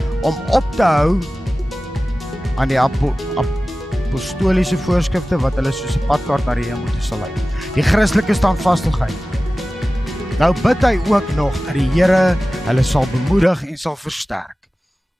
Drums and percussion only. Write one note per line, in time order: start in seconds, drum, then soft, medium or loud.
0.12 closed hi-hat soft
0.12 high conga medium
0.12 shekere soft
0.24 open hi-hat loud
0.24 shekere medium
0.36 closed hi-hat soft
0.36 low conga medium
0.36 shekere soft
0.48 kick loud
0.48 snare soft
0.48 closed hi-hat medium
0.48 high woodblock medium
0.48 shekere soft
0.60 closed hi-hat soft
0.60 shekere soft
0.73 open hi-hat loud
0.73 high conga medium
0.73 shekere medium
0.85 closed hi-hat soft
0.85 low conga medium
0.85 shekere soft
0.97 kick loud
0.97 snare soft
0.97 closed hi-hat medium
0.97 shekere soft
1.10 closed hi-hat soft
1.22 open hi-hat loud
1.22 high woodblock medium
1.22 shekere medium
1.34 closed hi-hat soft
1.34 shekere soft
1.46 kick loud
1.46 snare soft
1.46 closed hi-hat medium
1.46 shekere medium
1.59 closed hi-hat soft
1.71 open hi-hat loud
1.71 shekere medium
1.84 closed hi-hat soft
1.84 shekere soft
1.96 kick loud
1.96 snare medium
1.96 closed hi-hat medium
1.96 shekere medium
2.08 closed hi-hat soft
2.08 high conga medium
2.08 shekere soft
2.20 open hi-hat loud
2.20 shekere medium
2.32 closed hi-hat soft
2.32 low conga medium
2.32 shekere soft
2.45 kick loud
2.45 snare medium
2.45 closed hi-hat medium
2.45 high woodblock medium
2.45 shekere soft
2.57 closed hi-hat soft
2.57 shekere soft
2.70 open hi-hat loud
2.70 high conga medium
2.70 shekere medium
2.82 closed hi-hat soft
2.82 low conga medium
2.82 shekere soft
2.94 kick loud
2.94 snare medium
2.94 closed hi-hat medium
2.94 shekere soft
3.07 closed hi-hat soft
3.07 high woodblock medium
3.19 open hi-hat loud
3.19 shekere medium
3.31 closed hi-hat soft
3.31 shekere soft
3.43 kick loud
3.43 snare medium
3.43 closed hi-hat medium
3.43 shekere medium
3.56 closed hi-hat soft
3.68 open hi-hat loud
3.68 high woodblock medium
3.68 shekere medium
3.80 closed hi-hat soft
3.80 shekere soft
3.92 kick loud
3.92 snare medium
3.92 closed hi-hat medium
3.92 shekere medium
4.05 closed hi-hat soft
4.05 high conga medium
4.05 shekere soft
4.17 open hi-hat loud
4.17 shekere medium
4.30 closed hi-hat soft
4.30 low conga medium
4.30 shekere soft
4.41 kick loud
4.41 snare medium
4.41 closed hi-hat medium
4.41 high woodblock medium
4.41 shekere medium
4.54 closed hi-hat soft
4.54 shekere soft
4.66 open hi-hat loud
4.66 high conga medium
4.66 shekere medium
4.79 closed hi-hat soft
4.79 low conga medium
4.79 shekere soft
4.90 kick loud
4.90 snare medium
4.90 closed hi-hat medium
4.90 shekere medium
5.03 closed hi-hat soft
5.15 open hi-hat loud
5.15 high woodblock medium
5.15 shekere loud
5.28 closed hi-hat soft
5.28 shekere soft
5.39 kick loud
5.39 snare medium
5.39 closed hi-hat medium
5.39 shekere medium
5.53 closed hi-hat soft
5.64 open hi-hat loud
5.64 shekere loud
5.77 closed hi-hat soft
5.77 shekere soft
5.89 kick loud
5.89 snare medium
5.89 closed hi-hat medium
5.89 shekere medium
6.02 closed hi-hat soft
6.02 high conga medium
6.02 shekere soft
6.14 open hi-hat loud
6.14 shekere medium
6.26 closed hi-hat soft
6.26 low conga medium
6.26 shekere soft
6.38 kick loud
6.38 snare medium
6.38 closed hi-hat medium
6.38 high woodblock medium
6.38 shekere medium
6.51 closed hi-hat soft
6.51 shekere soft
6.63 open hi-hat loud
6.63 high conga medium
6.63 shekere medium
6.75 closed hi-hat soft
6.75 low conga medium
6.75 shekere soft
6.87 kick loud
6.87 snare medium
6.87 closed hi-hat medium
6.87 shekere soft
7.00 closed hi-hat soft
7.00 high woodblock medium
7.12 open hi-hat loud
7.12 shekere medium
7.25 closed hi-hat soft
7.25 shekere soft
7.36 kick loud
7.36 snare medium
7.36 closed hi-hat medium
7.36 shekere medium
7.49 closed hi-hat soft
7.61 open hi-hat loud
7.61 high woodblock medium
7.61 shekere loud
7.74 closed hi-hat soft
7.74 shekere soft
7.86 kick loud
7.86 snare medium
7.86 closed hi-hat medium
7.86 shekere medium
7.98 closed hi-hat soft
7.98 high conga medium
7.98 shekere soft
8.10 snare medium
8.10 open hi-hat loud
8.10 shekere medium
8.23 closed hi-hat soft
8.23 low conga medium
8.23 shekere soft
8.35 kick loud
8.35 snare medium
8.35 closed hi-hat medium
8.35 high woodblock medium
8.35 shekere soft
8.48 closed hi-hat soft
8.48 shekere soft
8.60 snare medium
8.60 open hi-hat loud
8.60 high conga medium
8.60 shekere medium
8.72 closed hi-hat soft
8.72 low conga medium
8.72 shekere soft
8.84 kick loud
8.84 snare medium
8.84 closed hi-hat medium
8.84 shekere soft
8.97 closed hi-hat soft
9.09 snare medium
9.09 open hi-hat loud
9.09 high woodblock medium
9.09 shekere medium
9.21 closed hi-hat soft
9.21 shekere soft
9.33 kick loud
9.33 snare medium
9.33 closed hi-hat medium
9.33 shekere medium
9.46 closed hi-hat soft
9.58 snare medium
9.58 open hi-hat loud
9.58 shekere medium
9.71 closed hi-hat soft
9.71 shekere soft
9.82 kick loud
9.82 snare medium
9.82 closed hi-hat medium
9.82 shekere medium
9.95 closed hi-hat soft
9.95 high conga medium
9.95 shekere soft
10.07 snare medium
10.07 open hi-hat loud
10.07 shekere medium
10.20 closed hi-hat soft
10.20 low conga medium
10.20 shekere soft
10.32 kick loud
10.32 snare medium
10.32 closed hi-hat medium
10.32 high woodblock medium
10.32 shekere soft
10.44 closed hi-hat soft
10.44 shekere soft
10.56 snare medium
10.56 open hi-hat loud
10.56 high conga medium
10.56 shekere medium
10.69 closed hi-hat soft
10.69 low conga medium
10.69 shekere soft
10.81 kick loud
10.81 snare medium
10.81 closed hi-hat medium
10.81 shekere medium
10.93 closed hi-hat soft
10.93 high woodblock medium
11.06 snare medium
11.06 open hi-hat loud
11.06 shekere medium
11.18 closed hi-hat soft
11.18 shekere soft
11.30 kick loud
11.30 snare medium
11.30 closed hi-hat medium
11.30 shekere soft
11.43 closed hi-hat soft
11.54 snare medium
11.54 open hi-hat loud
11.54 high woodblock medium
11.54 shekere medium
11.67 closed hi-hat soft
11.67 shekere soft
11.79 kick loud
11.79 snare medium
11.79 closed hi-hat medium
11.79 shekere medium
11.92 snare medium
11.92 closed hi-hat soft
11.92 high conga loud
11.92 shekere soft
12.04 snare loud
12.04 open hi-hat loud
12.04 shekere medium
12.16 snare medium
12.16 closed hi-hat soft
12.16 low conga medium
12.16 shekere soft
12.28 kick loud
12.28 snare loud
12.28 closed hi-hat medium
12.28 high woodblock medium
12.28 shekere soft
12.41 snare medium
12.41 closed hi-hat soft
12.41 shekere soft
12.53 snare medium
12.53 open hi-hat loud
12.53 high conga medium
12.53 shekere medium
12.65 snare medium
12.65 closed hi-hat soft
12.65 low conga medium
12.65 shekere soft
12.78 kick loud
12.78 snare loud
12.78 closed hi-hat medium
12.78 shekere soft
12.90 snare medium
12.90 closed hi-hat soft
13.02 snare loud
13.02 open hi-hat loud
13.02 high woodblock medium
13.02 shekere loud
13.15 snare medium
13.15 closed hi-hat soft
13.15 shekere soft
13.27 kick loud
13.27 snare loud
13.27 closed hi-hat medium
13.27 shekere soft
13.39 snare medium
13.39 closed hi-hat soft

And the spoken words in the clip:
om op te hou aan die apostoliese voorskrifte wat hulle soos 'n padkaart na die hemel toe sal lei. Die Christelike standvastigheid. Nou bid hy ook nog dat die Here hulle sal bemoedig en sal versterk.